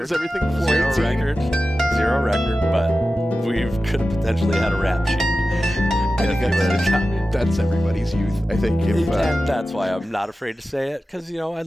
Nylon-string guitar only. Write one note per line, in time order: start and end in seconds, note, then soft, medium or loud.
0.41 0.93 D3 medium
0.41 0.57 A3 medium
0.41 0.58 C4 medium
0.41 0.58 F4 medium
0.68 0.91 A3 medium
0.68 0.92 C4 medium
0.68 0.92 F4 medium
0.96 1.49 A2 medium
0.96 1.22 A3 medium
0.96 1.22 C4 medium
0.96 1.22 F4 medium
1.36 1.87 A3 medium
1.36 1.87 B3 medium
1.36 1.88 F4 medium
1.51 2.03 D3 soft
1.91 2.28 A3 medium
1.91 2.28 B3 medium
1.91 2.29 F4 medium
2.06 2.58 D3 medium
2.33 2.59 A3 medium
2.33 2.59 B3 medium
2.33 2.59 F4 medium
2.61 3.14 E3 medium
2.61 2.77 A#3 medium
2.61 2.78 D4 medium
2.61 2.78 G4 medium
2.88 3.14 A#3 medium
2.88 3.14 D4 medium
2.88 3.15 G4 medium
3.17 3.69 E3 medium
3.31 3.53 A#3 medium
3.31 3.54 D4 medium
3.31 3.54 G4 medium
3.56 3.93 G3 medium
3.56 3.94 C#4 medium
3.56 3.94 E4 medium
3.71 4.23 A2 medium
3.98 4.24 G3 medium
3.98 4.24 C#4 medium
3.98 4.25 E4 medium
4.26 4.79 E3 medium
4.41 4.63 G3 medium
4.41 4.64 C#4 medium
4.41 4.64 E4 medium
4.66 5.04 F3 medium
4.66 5.04 C4 medium
4.81 5.33 A2 medium
5.08 5.45 F3 medium
5.08 5.45 C4 medium
5.08 5.46 E4 medium
5.37 5.89 A2 medium
5.50 5.73 F3 medium
5.50 5.74 C4 medium
5.50 5.74 E4 medium
5.76 6.14 G3 medium
5.76 6.14 C4 medium
5.76 6.14 D4 medium
5.92 6.44 A#2 medium
6.18 6.45 G3 medium
6.18 6.45 C4 medium
6.18 6.45 D4 medium
6.47 6.99 F3 medium
6.61 6.84 G3 medium
6.61 6.84 C4 medium
6.61 6.84 D4 medium
6.86 7.24 G3 medium
6.86 7.24 D4 medium
6.86 7.24 E4 medium
7.02 7.54 A2 medium
7.41 7.65 G3 medium
7.41 7.66 D4 medium
7.41 7.66 E4 medium
7.57 8.10 E3 medium
7.71 8.08 G3 medium
7.71 8.08 D4 medium
7.71 8.08 E4 medium
8.12 8.64 A2 medium
8.12 8.38 G3 medium
8.12 8.38 D4 medium
8.12 8.38 E4 medium
8.51 8.76 G3 medium
8.51 8.76 D4 medium
8.51 8.76 E4 medium
8.67 9.20 E3 medium
8.81 9.04 G3 medium
8.81 9.04 D4 medium
8.81 9.05 E4 medium
9.06 9.22 A3 medium
9.06 9.22 C4 medium
9.06 9.23 F4 medium
9.22 10.01 D3 medium
9.22 10.01 A3 medium
9.22 10.01 C4 medium
9.22 10.01 F4 medium